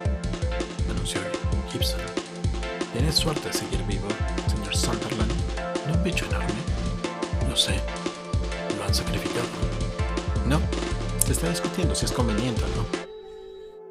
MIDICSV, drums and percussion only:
0, 0, Header, 1, 2, 480
1, 0, Start_track
1, 0, Key_signature, -1, "minor"
1, 0, Tempo, 368098
1, 1265, Time_signature, 4, 2, 24, 8
1, 17033, End_track
2, 0, Start_track
2, 0, Title_t, "Drums"
2, 67, Note_on_c, 9, 51, 62
2, 198, Note_off_c, 9, 51, 0
2, 307, Note_on_c, 9, 51, 88
2, 435, Note_on_c, 9, 38, 56
2, 438, Note_off_c, 9, 51, 0
2, 546, Note_on_c, 9, 36, 95
2, 548, Note_on_c, 9, 51, 69
2, 565, Note_off_c, 9, 38, 0
2, 676, Note_off_c, 9, 36, 0
2, 678, Note_off_c, 9, 51, 0
2, 786, Note_on_c, 9, 38, 124
2, 786, Note_on_c, 9, 51, 90
2, 914, Note_off_c, 9, 38, 0
2, 914, Note_on_c, 9, 38, 54
2, 917, Note_off_c, 9, 51, 0
2, 1025, Note_on_c, 9, 36, 105
2, 1026, Note_on_c, 9, 51, 83
2, 1044, Note_off_c, 9, 38, 0
2, 1153, Note_on_c, 9, 38, 35
2, 1155, Note_off_c, 9, 36, 0
2, 1156, Note_off_c, 9, 51, 0
2, 1268, Note_on_c, 9, 51, 63
2, 1283, Note_off_c, 9, 38, 0
2, 1399, Note_off_c, 9, 51, 0
2, 1506, Note_on_c, 9, 38, 109
2, 1506, Note_on_c, 9, 51, 80
2, 1637, Note_off_c, 9, 38, 0
2, 1637, Note_off_c, 9, 51, 0
2, 1746, Note_on_c, 9, 38, 122
2, 1746, Note_on_c, 9, 51, 91
2, 1871, Note_on_c, 9, 36, 95
2, 1877, Note_off_c, 9, 38, 0
2, 1877, Note_off_c, 9, 51, 0
2, 1985, Note_on_c, 9, 51, 71
2, 2001, Note_off_c, 9, 36, 0
2, 2115, Note_off_c, 9, 51, 0
2, 2223, Note_on_c, 9, 51, 91
2, 2351, Note_on_c, 9, 36, 98
2, 2354, Note_off_c, 9, 51, 0
2, 2465, Note_on_c, 9, 51, 70
2, 2481, Note_off_c, 9, 36, 0
2, 2595, Note_off_c, 9, 51, 0
2, 2706, Note_on_c, 9, 51, 92
2, 2830, Note_on_c, 9, 38, 119
2, 2836, Note_off_c, 9, 51, 0
2, 2944, Note_on_c, 9, 51, 71
2, 2961, Note_off_c, 9, 38, 0
2, 3071, Note_off_c, 9, 51, 0
2, 3071, Note_on_c, 9, 51, 45
2, 3184, Note_off_c, 9, 51, 0
2, 3184, Note_on_c, 9, 36, 115
2, 3184, Note_on_c, 9, 51, 91
2, 3310, Note_on_c, 9, 38, 40
2, 3314, Note_off_c, 9, 36, 0
2, 3314, Note_off_c, 9, 51, 0
2, 3426, Note_on_c, 9, 51, 70
2, 3441, Note_off_c, 9, 38, 0
2, 3557, Note_off_c, 9, 51, 0
2, 3663, Note_on_c, 9, 38, 120
2, 3663, Note_on_c, 9, 51, 91
2, 3794, Note_off_c, 9, 38, 0
2, 3794, Note_off_c, 9, 51, 0
2, 3907, Note_on_c, 9, 51, 70
2, 4030, Note_on_c, 9, 38, 52
2, 4037, Note_off_c, 9, 51, 0
2, 4146, Note_on_c, 9, 51, 90
2, 4161, Note_off_c, 9, 38, 0
2, 4272, Note_on_c, 9, 38, 55
2, 4276, Note_off_c, 9, 51, 0
2, 4386, Note_off_c, 9, 38, 0
2, 4386, Note_on_c, 9, 38, 107
2, 4386, Note_on_c, 9, 51, 83
2, 4516, Note_off_c, 9, 38, 0
2, 4516, Note_off_c, 9, 51, 0
2, 4626, Note_on_c, 9, 38, 121
2, 4626, Note_on_c, 9, 51, 93
2, 4753, Note_off_c, 9, 38, 0
2, 4753, Note_on_c, 9, 38, 56
2, 4756, Note_off_c, 9, 51, 0
2, 4869, Note_off_c, 9, 38, 0
2, 4869, Note_on_c, 9, 38, 43
2, 4869, Note_on_c, 9, 51, 73
2, 4999, Note_off_c, 9, 38, 0
2, 4999, Note_off_c, 9, 51, 0
2, 5106, Note_on_c, 9, 51, 93
2, 5236, Note_off_c, 9, 51, 0
2, 5345, Note_on_c, 9, 38, 107
2, 5345, Note_on_c, 9, 51, 81
2, 5472, Note_on_c, 9, 36, 91
2, 5476, Note_off_c, 9, 38, 0
2, 5476, Note_off_c, 9, 51, 0
2, 5585, Note_on_c, 9, 51, 65
2, 5602, Note_off_c, 9, 36, 0
2, 5710, Note_off_c, 9, 51, 0
2, 5710, Note_on_c, 9, 38, 108
2, 5710, Note_on_c, 9, 51, 80
2, 5825, Note_on_c, 9, 36, 88
2, 5841, Note_off_c, 9, 38, 0
2, 5841, Note_off_c, 9, 51, 0
2, 5951, Note_on_c, 9, 51, 64
2, 5955, Note_off_c, 9, 36, 0
2, 6063, Note_off_c, 9, 51, 0
2, 6063, Note_on_c, 9, 51, 90
2, 6191, Note_on_c, 9, 36, 101
2, 6193, Note_off_c, 9, 51, 0
2, 6303, Note_on_c, 9, 38, 109
2, 6303, Note_on_c, 9, 51, 81
2, 6321, Note_off_c, 9, 36, 0
2, 6428, Note_off_c, 9, 38, 0
2, 6428, Note_off_c, 9, 51, 0
2, 6428, Note_on_c, 9, 38, 105
2, 6428, Note_on_c, 9, 51, 80
2, 6541, Note_off_c, 9, 38, 0
2, 6541, Note_off_c, 9, 51, 0
2, 6541, Note_on_c, 9, 38, 108
2, 6541, Note_on_c, 9, 51, 80
2, 6670, Note_off_c, 9, 38, 0
2, 6670, Note_off_c, 9, 51, 0
2, 6670, Note_on_c, 9, 38, 110
2, 6670, Note_on_c, 9, 51, 81
2, 6784, Note_off_c, 9, 38, 0
2, 6784, Note_off_c, 9, 51, 0
2, 6784, Note_on_c, 9, 38, 107
2, 6784, Note_on_c, 9, 51, 81
2, 6910, Note_off_c, 9, 38, 0
2, 6910, Note_off_c, 9, 51, 0
2, 6910, Note_on_c, 9, 38, 108
2, 6910, Note_on_c, 9, 51, 83
2, 7022, Note_on_c, 9, 42, 91
2, 7024, Note_off_c, 9, 51, 0
2, 7024, Note_on_c, 9, 36, 118
2, 7024, Note_on_c, 9, 51, 92
2, 7040, Note_off_c, 9, 38, 0
2, 7150, Note_on_c, 9, 38, 40
2, 7151, Note_off_c, 9, 38, 0
2, 7151, Note_on_c, 9, 38, 57
2, 7153, Note_off_c, 9, 42, 0
2, 7154, Note_off_c, 9, 51, 0
2, 7155, Note_off_c, 9, 36, 0
2, 7263, Note_on_c, 9, 51, 71
2, 7265, Note_on_c, 9, 42, 70
2, 7281, Note_off_c, 9, 38, 0
2, 7394, Note_off_c, 9, 51, 0
2, 7395, Note_off_c, 9, 42, 0
2, 7499, Note_on_c, 9, 42, 88
2, 7503, Note_on_c, 9, 38, 124
2, 7503, Note_on_c, 9, 51, 92
2, 7507, Note_off_c, 9, 38, 0
2, 7507, Note_on_c, 9, 38, 118
2, 7630, Note_off_c, 9, 42, 0
2, 7633, Note_off_c, 9, 51, 0
2, 7637, Note_off_c, 9, 38, 0
2, 7729, Note_on_c, 9, 42, 74
2, 7743, Note_on_c, 9, 51, 63
2, 7859, Note_off_c, 9, 42, 0
2, 7864, Note_on_c, 9, 42, 44
2, 7873, Note_off_c, 9, 51, 0
2, 7983, Note_on_c, 9, 51, 90
2, 7986, Note_off_c, 9, 42, 0
2, 7986, Note_on_c, 9, 42, 96
2, 8112, Note_on_c, 9, 38, 56
2, 8114, Note_off_c, 9, 51, 0
2, 8117, Note_off_c, 9, 42, 0
2, 8218, Note_on_c, 9, 42, 76
2, 8223, Note_on_c, 9, 51, 70
2, 8224, Note_on_c, 9, 36, 100
2, 8242, Note_off_c, 9, 38, 0
2, 8349, Note_off_c, 9, 42, 0
2, 8353, Note_off_c, 9, 51, 0
2, 8353, Note_on_c, 9, 38, 59
2, 8355, Note_off_c, 9, 36, 0
2, 8451, Note_on_c, 9, 42, 93
2, 8464, Note_off_c, 9, 38, 0
2, 8464, Note_on_c, 9, 38, 124
2, 8464, Note_on_c, 9, 51, 93
2, 8465, Note_off_c, 9, 38, 0
2, 8465, Note_on_c, 9, 38, 109
2, 8581, Note_off_c, 9, 42, 0
2, 8588, Note_off_c, 9, 38, 0
2, 8588, Note_on_c, 9, 38, 57
2, 8594, Note_off_c, 9, 51, 0
2, 8703, Note_on_c, 9, 51, 81
2, 8704, Note_on_c, 9, 36, 103
2, 8706, Note_off_c, 9, 38, 0
2, 8706, Note_on_c, 9, 38, 84
2, 8714, Note_on_c, 9, 42, 67
2, 8761, Note_off_c, 9, 42, 0
2, 8761, Note_on_c, 9, 42, 63
2, 8766, Note_off_c, 9, 38, 0
2, 8766, Note_on_c, 9, 38, 98
2, 8828, Note_off_c, 9, 38, 0
2, 8828, Note_on_c, 9, 38, 35
2, 8834, Note_off_c, 9, 36, 0
2, 8834, Note_off_c, 9, 42, 0
2, 8834, Note_off_c, 9, 51, 0
2, 8834, Note_on_c, 9, 42, 67
2, 8835, Note_off_c, 9, 38, 0
2, 8835, Note_on_c, 9, 38, 89
2, 8890, Note_off_c, 9, 38, 0
2, 8890, Note_off_c, 9, 42, 0
2, 8890, Note_on_c, 9, 38, 97
2, 8890, Note_on_c, 9, 42, 64
2, 8942, Note_on_c, 9, 51, 64
2, 8950, Note_off_c, 9, 42, 0
2, 8950, Note_on_c, 9, 42, 86
2, 9020, Note_off_c, 9, 38, 0
2, 9073, Note_off_c, 9, 51, 0
2, 9080, Note_off_c, 9, 42, 0
2, 9084, Note_on_c, 9, 38, 48
2, 9183, Note_off_c, 9, 38, 0
2, 9183, Note_on_c, 9, 38, 109
2, 9183, Note_on_c, 9, 51, 80
2, 9188, Note_on_c, 9, 42, 76
2, 9313, Note_off_c, 9, 38, 0
2, 9313, Note_off_c, 9, 51, 0
2, 9318, Note_off_c, 9, 42, 0
2, 9414, Note_on_c, 9, 42, 93
2, 9423, Note_on_c, 9, 38, 123
2, 9423, Note_on_c, 9, 51, 93
2, 9545, Note_off_c, 9, 42, 0
2, 9551, Note_on_c, 9, 36, 99
2, 9553, Note_off_c, 9, 38, 0
2, 9553, Note_off_c, 9, 51, 0
2, 9555, Note_on_c, 9, 42, 41
2, 9662, Note_on_c, 9, 51, 70
2, 9676, Note_off_c, 9, 42, 0
2, 9676, Note_on_c, 9, 42, 72
2, 9681, Note_off_c, 9, 36, 0
2, 9793, Note_off_c, 9, 51, 0
2, 9806, Note_off_c, 9, 42, 0
2, 9899, Note_on_c, 9, 42, 89
2, 9902, Note_on_c, 9, 51, 91
2, 10029, Note_off_c, 9, 42, 0
2, 10031, Note_on_c, 9, 36, 97
2, 10033, Note_off_c, 9, 51, 0
2, 10143, Note_on_c, 9, 51, 69
2, 10144, Note_on_c, 9, 42, 66
2, 10161, Note_off_c, 9, 36, 0
2, 10271, Note_on_c, 9, 38, 44
2, 10273, Note_off_c, 9, 51, 0
2, 10274, Note_off_c, 9, 42, 0
2, 10380, Note_on_c, 9, 42, 69
2, 10383, Note_on_c, 9, 51, 93
2, 10387, Note_off_c, 9, 38, 0
2, 10387, Note_on_c, 9, 38, 85
2, 10448, Note_off_c, 9, 38, 0
2, 10448, Note_on_c, 9, 38, 94
2, 10450, Note_off_c, 9, 42, 0
2, 10450, Note_on_c, 9, 42, 73
2, 10510, Note_off_c, 9, 38, 0
2, 10510, Note_on_c, 9, 38, 118
2, 10513, Note_off_c, 9, 51, 0
2, 10514, Note_off_c, 9, 38, 0
2, 10514, Note_on_c, 9, 38, 89
2, 10515, Note_off_c, 9, 42, 0
2, 10515, Note_on_c, 9, 42, 75
2, 10570, Note_off_c, 9, 38, 0
2, 10570, Note_on_c, 9, 38, 86
2, 10582, Note_off_c, 9, 42, 0
2, 10582, Note_on_c, 9, 42, 72
2, 10626, Note_on_c, 9, 51, 73
2, 10630, Note_off_c, 9, 42, 0
2, 10630, Note_on_c, 9, 42, 74
2, 10701, Note_off_c, 9, 38, 0
2, 10753, Note_off_c, 9, 51, 0
2, 10753, Note_on_c, 9, 51, 45
2, 10756, Note_on_c, 9, 38, 41
2, 10760, Note_off_c, 9, 42, 0
2, 10864, Note_on_c, 9, 42, 88
2, 10867, Note_on_c, 9, 36, 117
2, 10868, Note_off_c, 9, 51, 0
2, 10868, Note_on_c, 9, 51, 91
2, 10887, Note_off_c, 9, 38, 0
2, 10986, Note_on_c, 9, 38, 51
2, 10995, Note_off_c, 9, 38, 0
2, 10995, Note_off_c, 9, 42, 0
2, 10995, Note_on_c, 9, 38, 39
2, 10997, Note_off_c, 9, 36, 0
2, 10998, Note_off_c, 9, 51, 0
2, 11100, Note_on_c, 9, 42, 77
2, 11106, Note_on_c, 9, 51, 69
2, 11126, Note_off_c, 9, 38, 0
2, 11230, Note_off_c, 9, 42, 0
2, 11236, Note_off_c, 9, 51, 0
2, 11345, Note_on_c, 9, 38, 124
2, 11345, Note_on_c, 9, 42, 86
2, 11345, Note_on_c, 9, 51, 93
2, 11352, Note_off_c, 9, 38, 0
2, 11352, Note_on_c, 9, 38, 121
2, 11475, Note_off_c, 9, 42, 0
2, 11475, Note_off_c, 9, 51, 0
2, 11482, Note_off_c, 9, 38, 0
2, 11584, Note_on_c, 9, 51, 71
2, 11588, Note_on_c, 9, 42, 76
2, 11710, Note_off_c, 9, 42, 0
2, 11710, Note_on_c, 9, 42, 43
2, 11713, Note_on_c, 9, 38, 52
2, 11714, Note_off_c, 9, 51, 0
2, 11820, Note_off_c, 9, 42, 0
2, 11820, Note_on_c, 9, 42, 91
2, 11825, Note_on_c, 9, 51, 90
2, 11844, Note_off_c, 9, 38, 0
2, 11950, Note_off_c, 9, 42, 0
2, 11953, Note_on_c, 9, 38, 56
2, 11955, Note_off_c, 9, 51, 0
2, 12067, Note_off_c, 9, 38, 0
2, 12067, Note_on_c, 9, 38, 94
2, 12067, Note_on_c, 9, 51, 69
2, 12068, Note_off_c, 9, 38, 0
2, 12068, Note_on_c, 9, 38, 105
2, 12068, Note_on_c, 9, 42, 77
2, 12130, Note_off_c, 9, 38, 0
2, 12130, Note_off_c, 9, 51, 0
2, 12130, Note_on_c, 9, 38, 94
2, 12130, Note_on_c, 9, 51, 70
2, 12193, Note_off_c, 9, 38, 0
2, 12193, Note_off_c, 9, 51, 0
2, 12193, Note_on_c, 9, 38, 91
2, 12193, Note_on_c, 9, 51, 68
2, 12199, Note_off_c, 9, 42, 0
2, 12249, Note_off_c, 9, 38, 0
2, 12249, Note_off_c, 9, 51, 0
2, 12249, Note_on_c, 9, 38, 89
2, 12249, Note_on_c, 9, 51, 70
2, 12300, Note_on_c, 9, 42, 67
2, 12306, Note_off_c, 9, 38, 0
2, 12306, Note_off_c, 9, 51, 0
2, 12306, Note_on_c, 9, 38, 120
2, 12306, Note_on_c, 9, 51, 95
2, 12431, Note_off_c, 9, 42, 0
2, 12431, Note_on_c, 9, 42, 75
2, 12434, Note_off_c, 9, 38, 0
2, 12434, Note_on_c, 9, 38, 97
2, 12436, Note_off_c, 9, 51, 0
2, 12548, Note_off_c, 9, 38, 0
2, 12548, Note_on_c, 9, 38, 43
2, 12548, Note_on_c, 9, 51, 73
2, 12561, Note_off_c, 9, 42, 0
2, 12672, Note_on_c, 9, 42, 63
2, 12675, Note_off_c, 9, 38, 0
2, 12675, Note_on_c, 9, 38, 47
2, 12678, Note_off_c, 9, 51, 0
2, 12787, Note_on_c, 9, 51, 90
2, 12797, Note_off_c, 9, 42, 0
2, 12797, Note_on_c, 9, 42, 97
2, 12806, Note_off_c, 9, 38, 0
2, 12917, Note_off_c, 9, 51, 0
2, 12918, Note_on_c, 9, 38, 47
2, 12927, Note_off_c, 9, 42, 0
2, 13019, Note_on_c, 9, 42, 72
2, 13026, Note_on_c, 9, 36, 99
2, 13028, Note_on_c, 9, 51, 70
2, 13049, Note_off_c, 9, 38, 0
2, 13149, Note_off_c, 9, 42, 0
2, 13154, Note_off_c, 9, 51, 0
2, 13154, Note_on_c, 9, 51, 44
2, 13156, Note_off_c, 9, 36, 0
2, 13260, Note_on_c, 9, 42, 90
2, 13265, Note_off_c, 9, 51, 0
2, 13265, Note_on_c, 9, 38, 120
2, 13265, Note_on_c, 9, 51, 93
2, 13271, Note_off_c, 9, 38, 0
2, 13271, Note_on_c, 9, 38, 122
2, 13390, Note_off_c, 9, 42, 0
2, 13391, Note_on_c, 9, 36, 98
2, 13392, Note_on_c, 9, 42, 41
2, 13395, Note_off_c, 9, 51, 0
2, 13401, Note_off_c, 9, 38, 0
2, 13501, Note_off_c, 9, 42, 0
2, 13501, Note_on_c, 9, 42, 74
2, 13507, Note_on_c, 9, 51, 68
2, 13522, Note_off_c, 9, 36, 0
2, 13632, Note_off_c, 9, 42, 0
2, 13637, Note_off_c, 9, 51, 0
2, 13744, Note_on_c, 9, 42, 85
2, 13747, Note_on_c, 9, 38, 109
2, 13747, Note_on_c, 9, 51, 90
2, 13871, Note_on_c, 9, 36, 99
2, 13875, Note_off_c, 9, 42, 0
2, 13877, Note_off_c, 9, 51, 0
2, 13878, Note_off_c, 9, 38, 0
2, 13986, Note_on_c, 9, 38, 92
2, 13986, Note_on_c, 9, 51, 71
2, 13988, Note_on_c, 9, 42, 68
2, 14002, Note_off_c, 9, 36, 0
2, 14048, Note_off_c, 9, 38, 0
2, 14048, Note_off_c, 9, 51, 0
2, 14048, Note_on_c, 9, 38, 91
2, 14048, Note_on_c, 9, 51, 69
2, 14112, Note_off_c, 9, 38, 0
2, 14112, Note_off_c, 9, 51, 0
2, 14112, Note_on_c, 9, 38, 88
2, 14112, Note_on_c, 9, 51, 68
2, 14118, Note_off_c, 9, 42, 0
2, 14169, Note_off_c, 9, 38, 0
2, 14169, Note_off_c, 9, 51, 0
2, 14169, Note_on_c, 9, 38, 90
2, 14169, Note_on_c, 9, 51, 68
2, 14212, Note_off_c, 9, 38, 0
2, 14212, Note_on_c, 9, 38, 114
2, 14223, Note_on_c, 9, 42, 84
2, 14225, Note_off_c, 9, 51, 0
2, 14225, Note_on_c, 9, 51, 83
2, 14342, Note_off_c, 9, 38, 0
2, 14351, Note_on_c, 9, 38, 48
2, 14353, Note_off_c, 9, 42, 0
2, 14355, Note_off_c, 9, 51, 0
2, 14361, Note_off_c, 9, 38, 0
2, 14361, Note_on_c, 9, 38, 51
2, 14457, Note_on_c, 9, 42, 72
2, 14463, Note_on_c, 9, 51, 71
2, 14492, Note_off_c, 9, 38, 0
2, 14587, Note_off_c, 9, 42, 0
2, 14589, Note_off_c, 9, 51, 0
2, 14589, Note_on_c, 9, 38, 40
2, 14589, Note_on_c, 9, 51, 46
2, 14690, Note_on_c, 9, 42, 88
2, 14702, Note_off_c, 9, 51, 0
2, 14702, Note_on_c, 9, 51, 92
2, 14703, Note_on_c, 9, 36, 114
2, 14719, Note_off_c, 9, 38, 0
2, 14821, Note_off_c, 9, 42, 0
2, 14823, Note_on_c, 9, 38, 53
2, 14829, Note_off_c, 9, 38, 0
2, 14829, Note_on_c, 9, 38, 39
2, 14832, Note_off_c, 9, 51, 0
2, 14834, Note_off_c, 9, 36, 0
2, 14942, Note_on_c, 9, 51, 72
2, 14946, Note_on_c, 9, 42, 66
2, 14960, Note_off_c, 9, 38, 0
2, 15072, Note_off_c, 9, 51, 0
2, 15076, Note_off_c, 9, 42, 0
2, 15184, Note_on_c, 9, 38, 121
2, 15184, Note_on_c, 9, 51, 90
2, 15188, Note_off_c, 9, 38, 0
2, 15188, Note_on_c, 9, 38, 114
2, 15193, Note_on_c, 9, 42, 89
2, 15314, Note_off_c, 9, 51, 0
2, 15318, Note_off_c, 9, 38, 0
2, 15323, Note_off_c, 9, 42, 0
2, 15425, Note_on_c, 9, 51, 64
2, 15427, Note_on_c, 9, 42, 76
2, 15555, Note_off_c, 9, 42, 0
2, 15555, Note_off_c, 9, 51, 0
2, 15555, Note_on_c, 9, 42, 46
2, 15664, Note_off_c, 9, 42, 0
2, 15664, Note_on_c, 9, 42, 88
2, 15665, Note_on_c, 9, 51, 89
2, 15794, Note_off_c, 9, 42, 0
2, 15794, Note_on_c, 9, 38, 54
2, 15795, Note_off_c, 9, 51, 0
2, 15905, Note_on_c, 9, 36, 100
2, 15905, Note_on_c, 9, 42, 74
2, 15906, Note_on_c, 9, 51, 71
2, 15924, Note_off_c, 9, 38, 0
2, 16035, Note_off_c, 9, 42, 0
2, 16035, Note_on_c, 9, 38, 56
2, 16036, Note_off_c, 9, 36, 0
2, 16036, Note_off_c, 9, 51, 0
2, 16140, Note_on_c, 9, 42, 88
2, 16143, Note_off_c, 9, 38, 0
2, 16143, Note_on_c, 9, 38, 115
2, 16146, Note_off_c, 9, 38, 0
2, 16146, Note_on_c, 9, 38, 122
2, 16146, Note_on_c, 9, 51, 92
2, 16271, Note_off_c, 9, 42, 0
2, 16272, Note_off_c, 9, 38, 0
2, 16272, Note_on_c, 9, 38, 56
2, 16276, Note_off_c, 9, 51, 0
2, 16385, Note_on_c, 9, 36, 104
2, 16385, Note_on_c, 9, 51, 84
2, 16388, Note_on_c, 9, 42, 63
2, 16392, Note_off_c, 9, 38, 0
2, 16392, Note_on_c, 9, 38, 85
2, 16438, Note_off_c, 9, 42, 0
2, 16438, Note_on_c, 9, 42, 69
2, 16448, Note_off_c, 9, 38, 0
2, 16448, Note_on_c, 9, 38, 85
2, 16503, Note_off_c, 9, 38, 0
2, 16503, Note_on_c, 9, 38, 93
2, 16513, Note_off_c, 9, 38, 0
2, 16513, Note_on_c, 9, 38, 36
2, 16515, Note_off_c, 9, 51, 0
2, 16516, Note_off_c, 9, 36, 0
2, 16517, Note_off_c, 9, 42, 0
2, 16517, Note_on_c, 9, 42, 73
2, 16567, Note_off_c, 9, 38, 0
2, 16567, Note_off_c, 9, 42, 0
2, 16567, Note_on_c, 9, 38, 94
2, 16567, Note_on_c, 9, 42, 68
2, 16628, Note_on_c, 9, 51, 66
2, 16630, Note_off_c, 9, 42, 0
2, 16630, Note_on_c, 9, 42, 91
2, 16698, Note_off_c, 9, 38, 0
2, 16752, Note_on_c, 9, 38, 47
2, 16758, Note_off_c, 9, 51, 0
2, 16761, Note_off_c, 9, 42, 0
2, 16866, Note_off_c, 9, 38, 0
2, 16866, Note_on_c, 9, 38, 106
2, 16866, Note_on_c, 9, 51, 82
2, 16873, Note_on_c, 9, 42, 72
2, 16996, Note_off_c, 9, 38, 0
2, 16996, Note_off_c, 9, 51, 0
2, 17004, Note_off_c, 9, 42, 0
2, 17033, End_track
0, 0, End_of_file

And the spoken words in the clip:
anunció Gibson. Tienes suerte de seguir vivo, señor Sunderland. Era un bicho enorme. Lo sé. ¿Lo han sacrificado? No, se está discutiendo si es conveniente o no.